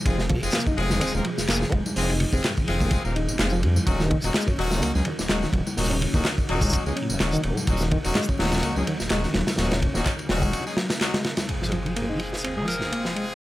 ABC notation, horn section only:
X:1
M:4/4
L:1/16
Q:"Swing 16ths" 1/4=126
K:Fphr
V:1 name="Horn section"
[A,CFA] z2 [A,CFA] z2 [A,CFA]3 [B,CFB] z2 [A,CFA] z3 | [A,CFA] z2 [A,CFA] z2 [A,CFA]3 [B,CFB] z2 [A,CFA] z3 | [G,DEG] z2 [G,DEG] z2 [G,DEG]3 [A,DEA] z2 [G,DEG] z3 | [G,DEG] z2 [G,DEG] z2 [G,DEG]3 [A,DEA] z2 [G,DEG] z3 |
[G,DEG] z2 [G,DEG] z2 [G,DEG]3 [A,DEA] z2 [G,DEG] z3 | [G,DEG] z2 [G,DEG] z2 [G,DEG]3 [A,DEA] z2 [G,DEG] z3 | [A,CFA]16 |]